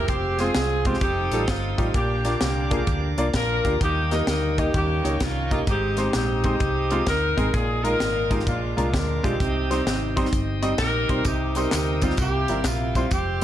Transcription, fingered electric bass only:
0.09 0.48 F1 medium
0.55 0.95 C2 medium
1.02 1.27 F1 loud
1.31 1.45 A1 medium
1.48 1.74 G1 medium
1.79 1.92 A1 medium
1.94 2.34 A#1 loud
2.41 2.81 C2 medium
2.87 3.13 D2 medium
3.17 3.31 C2 medium
3.34 3.60 A#1 medium
3.65 3.78 D2 medium
3.81 4.21 D#2 medium
4.27 4.67 D2 medium
4.74 5.00 D#2 medium
5.04 5.18 C#2 medium
5.21 5.60 C2 medium
5.68 6.07 G#1 medium
6.14 6.54 A#1 medium
6.61 7.00 C2 medium
7.07 7.33 D2 medium
7.38 7.51 A1 medium
7.54 7.93 A#1 loud
8.00 8.47 G#1 medium
8.47 8.72 A#1 loud
8.78 8.91 C2 medium
8.93 9.19 D2 medium
9.24 9.38 B1 medium
9.40 9.80 C2 medium
9.86 10.26 G#1 medium
10.32 10.72 G1 medium
10.79 11.05 A#1 medium
11.09 11.23 B1 medium
11.25 11.65 C2 loud
11.73 12.12 D2 medium
12.18 12.44 C2 loud
12.49 12.63 G#1 medium
12.65 13.04 A#1 medium
13.12 13.43 F1 medium

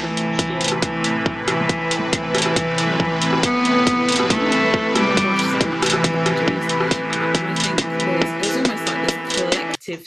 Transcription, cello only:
0.00 0.74 E3 loud
0.82 1.39 E3 medium
1.48 2.04 E3 loud
2.13 3.35 E3 loud
3.43 4.22 B3 loud
4.30 4.87 A3 medium
4.95 5.52 G3 loud
5.61 6.83 E3 loud
6.91 7.70 E3 medium
7.78 8.57 E3 loud
8.65 9.43 E3 loud
9.52 9.75 E3 loud

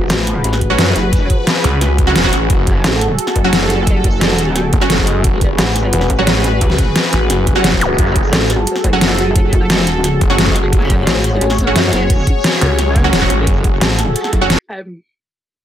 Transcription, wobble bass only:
0.10 0.43 A1 loud
0.44 0.77 A1 loud
0.78 0.94 F#2 loud
0.96 1.29 F#1 loud
2.84 3.17 A1 medium
3.36 4.34 F#1 loud
4.34 4.56 E1 loud
4.56 4.71 D1 loud
5.59 5.91 A1 loud
6.10 6.60 A1 loud
6.61 6.94 C#2 loud
8.33 8.66 A1 loud
8.84 9.82 F#1 loud
9.82 10.04 E1 loud
10.04 10.20 D1 loud
11.07 11.40 A1 loud
11.41 11.74 A1 medium
11.76 11.91 F#2 loud
11.93 12.26 F#1 loud
13.81 14.14 A1 medium
14.33 14.59 F#1 loud

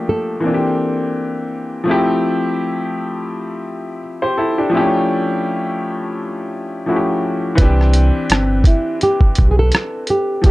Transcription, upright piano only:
0.00 0.39 F3 medium
0.00 0.40 A3 medium
0.00 0.41 A#3 medium
0.00 0.42 D4 medium
0.00 0.46 G4 medium
0.40 1.82 E3 medium
0.40 1.83 A#3 medium
0.40 1.84 C4 soft
0.46 1.85 D4 soft
0.46 0.53 F4 medium
0.54 1.89 G4 medium
1.84 4.67 F3 medium
1.84 4.68 A3 medium
1.84 4.69 C4 medium
1.89 3.98 E4 medium
1.89 3.99 G4 medium
4.22 4.37 G4 soft
4.22 4.36 C5 medium
4.38 4.57 E4 medium
4.38 4.57 A4 medium
4.58 4.92 D4 medium
4.58 4.75 G4 medium
4.70 6.81 F3 medium
4.70 6.82 A3 medium
4.70 4.80 C4 medium
4.75 6.84 E4 medium
4.75 6.85 G4 medium
4.80 6.86 C#4 medium
6.86 7.58 F3 medium
6.86 7.58 A3 soft
6.86 7.59 C#4 soft
6.86 7.59 E4 soft
6.86 6.96 F#4 soft
6.96 7.61 G4 medium
7.55 10.38 E3 medium
7.55 10.40 C4 medium
7.55 10.39 B4 medium
7.61 10.41 D4 medium
7.61 10.42 G4 medium
10.42 10.51 F3 medium
10.42 10.51 A3 medium
10.42 10.51 A#3 medium
10.47 10.51 D4 medium

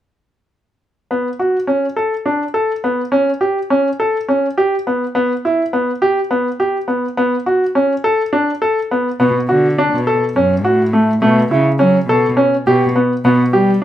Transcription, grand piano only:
1.11 1.27 B3 soft
1.39 1.56 F#4 soft
1.67 1.84 C#4 soft
1.96 2.13 A4 soft
2.26 2.42 D4 soft
2.54 2.71 A4 medium
2.84 3.01 B3 soft
3.12 3.29 C#4 medium
3.41 3.58 G4 soft
3.70 3.87 C#4 soft
4.00 4.16 A4 medium
4.29 4.45 C#4 soft
4.58 4.74 G4 medium
4.87 5.03 B3 soft
5.15 5.32 B3 medium
5.45 5.61 E4 medium
5.73 5.90 B3 soft
6.02 6.19 G4 medium
6.31 6.47 B3 medium
6.60 6.76 G4 medium
6.88 7.05 B3 medium
7.17 7.34 B3 medium
7.46 7.63 F#4 soft
7.75 7.92 C#4 medium
8.04 8.21 A4 medium
8.33 8.49 D4 medium
8.62 8.78 A4 medium
8.91 9.08 B3 medium
9.20 9.36 B3 medium
9.49 9.65 F#4 medium
9.78 9.95 D4 medium
10.07 10.23 A4 medium
10.36 10.53 C#4 medium
10.65 10.81 F#4 medium
10.93 11.10 A3 soft
11.22 11.38 A3 medium
11.51 11.68 E4 soft
11.79 11.96 C#4 medium
12.09 12.26 A4 medium
12.37 12.53 C#4 medium
12.67 12.83 G4 medium
12.96 13.12 B3 medium
13.25 13.41 B3 medium
13.53 13.70 G4 medium

